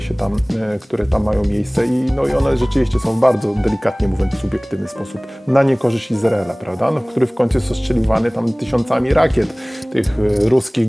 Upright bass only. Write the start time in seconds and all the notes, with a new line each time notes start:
Already playing: A1
1.01 C2
1.12 D2
1.44 C2
2.28 F#1
2.40 G1
3.56 A1
4.00 B1
7.51 G1
8.67 A#1
8.99 muted upright bass stroke
9.11 A1
10.06 A#1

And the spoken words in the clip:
się tam, e, które tam mają miejsce i, no, i one rzeczywiście są w bardzo, delikatnie mówiąc, subiektywny sposób na niekorzyść Izraela, prawda? No, który w końcu jest ostrzeliwany tam tysiącami rakiet tych e, ruskich